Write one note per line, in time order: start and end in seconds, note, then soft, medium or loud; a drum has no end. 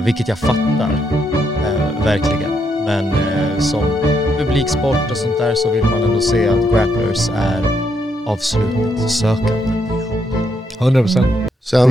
0.00 0.20 B3 medium
0.00 0.41 F#5 soft
0.42 0.51 D2 medium
0.42 0.50 D3 medium
0.42 1.06 A3 medium
0.42 0.64 D5 medium
0.42 0.65 D5 medium
0.42 5.78 F#5 medium
0.65 0.73 D2 soft
0.65 0.73 D3 soft
0.65 0.76 A4 soft
0.65 0.73 D5 soft
0.87 0.97 D2 soft
0.87 0.95 D3 soft
0.87 0.98 F#4 soft
0.87 0.97 D5 soft
1.10 1.19 D2 soft
1.10 1.18 D3 soft
1.10 1.76 F#4 medium
1.10 1.20 A4 soft
1.10 1.19 D5 soft
1.33 1.41 D2 medium
1.33 1.41 D3 medium
1.33 1.54 D5 soft
1.33 1.54 D5 medium
1.55 1.63 D2 soft
1.55 1.64 D3 soft
1.55 1.64 A4 soft
1.55 1.64 D5 soft
1.77 1.86 D2 soft
1.77 1.85 D3 soft
1.77 2.45 D4 medium
1.77 1.87 F#4 soft
1.77 1.85 D5 soft
1.99 2.08 D2 soft
1.99 2.07 D3 soft
1.99 2.09 A4 soft
1.99 2.09 D5 soft
2.22 2.30 D2 medium
2.22 2.30 D3 medium
2.22 2.44 D5 medium
2.22 2.45 D5 medium
2.44 3.12 E4 medium
3.12 3.20 D2 medium
3.12 3.20 D3 medium
3.12 3.78 D4 medium
3.12 3.34 D5 medium
3.35 3.43 D2 soft
3.35 3.43 D3 soft
3.35 3.45 A4 soft
3.35 3.43 D5 soft
3.56 3.65 D2 soft
3.56 3.64 D3 soft
3.56 3.66 F#4 soft
3.56 3.67 D5 soft
3.80 3.88 D2 soft
3.80 3.88 D3 soft
3.80 4.46 A4 medium
3.80 3.90 A4 soft
3.80 3.89 D5 soft
4.02 4.10 D2 medium
4.02 4.11 D3 medium
4.02 4.23 D5 medium
4.02 4.24 D5 medium
4.25 4.33 D2 soft
4.25 4.33 D3 soft
4.25 4.35 A4 soft
4.25 4.33 D5 soft
4.47 4.55 D2 soft
4.47 4.56 D3 soft
4.47 5.13 F#4 medium
4.47 4.56 F#4 soft
4.47 4.55 D5 soft
4.69 4.78 D2 soft
4.69 4.78 D3 soft
4.69 4.78 A4 soft
4.69 4.77 D5 soft
4.92 5.00 D2 medium
4.92 5.00 D3 medium
4.92 5.13 D5 medium
5.14 5.81 A4 medium
5.82 5.90 A#1 medium
5.82 5.90 A#2 medium
5.82 7.17 F4 medium
5.82 6.03 D5 medium
5.82 6.04 D5 medium
5.82 8.49 D5 medium
6.05 6.13 A#1 soft
6.05 6.13 A#2 soft
6.05 6.13 A#4 soft
6.05 6.14 D5 soft
6.27 6.35 A#1 soft
6.27 6.35 A#2 soft
6.27 6.36 F4 soft
6.27 6.36 D5 soft
6.49 6.58 A#1 soft
6.49 6.57 A#2 soft
6.49 6.60 A#4 soft
6.49 6.58 D5 soft
6.71 6.80 A#1 soft
6.71 6.79 A#2 medium
6.71 6.93 D5 soft
6.71 6.94 D5 medium
6.95 7.03 A#1 soft
6.95 7.03 A#2 soft
6.95 7.04 A#4 soft
6.95 7.04 D5 soft
7.17 7.25 A#1 soft
7.17 7.25 A#2 soft
7.17 8.35 D4 medium
7.17 7.27 F4 soft
7.17 7.26 D5 soft
7.39 7.47 A#1 soft
7.39 7.47 A#2 soft
7.39 7.49 A#4 soft
7.39 7.48 D5 soft
7.62 7.70 A#1 soft
7.62 7.71 A#2 soft
7.62 7.83 D5 soft
7.62 7.83 D5 medium
8.52 8.60 A1 soft
8.52 8.60 A2 soft
8.52 9.18 B3 medium
8.52 8.73 A4 soft
8.52 8.73 C5 soft
8.52 10.98 E5 soft
8.74 8.82 A1 soft
8.74 8.82 A2 soft
8.74 8.83 A4 soft
8.97 9.05 A1 soft
8.97 9.05 A2 soft
8.97 9.06 E4 soft
8.97 9.06 A4 soft
9.19 9.27 A1 soft
9.19 9.28 A2 soft
9.19 10.55 A3 soft
9.19 9.28 A4 soft
9.19 9.29 A4 soft
9.42 9.50 A1 soft
9.42 9.51 A2 soft
9.42 9.63 A4 soft
9.42 9.63 C5 soft
9.65 9.73 A1 soft
9.65 9.73 A2 soft
9.65 9.74 A4 soft
9.87 9.95 A1 soft
9.87 9.96 A2 soft
9.87 9.97 E4 soft
9.87 9.96 A4 soft
10.10 10.18 A1 soft
10.10 10.18 A2 soft
10.10 10.18 A4 soft
10.10 10.19 A4 soft
10.32 10.40 A1 soft
10.32 10.41 A2 soft
10.32 10.53 A4 soft
10.32 10.53 C5 soft
11.00 11.21 F#3 soft
11.21 11.30 A1 soft
11.21 11.48 C3 soft
11.21 11.48 E3 soft
11.21 11.48 A3 medium
11.21 11.42 C5 soft
11.21 11.48 E5 soft
11.21 11.48 A5 soft
11.21 taiko medium
11.44 11.48 A1 soft
11.44 11.48 A4 soft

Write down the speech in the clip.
vilket jag fattar, eh, verkligen. Men eh, som publiksport och sånt där så vill man ändå se att grapplers är avslutningssökande. Mm. 100%. Sen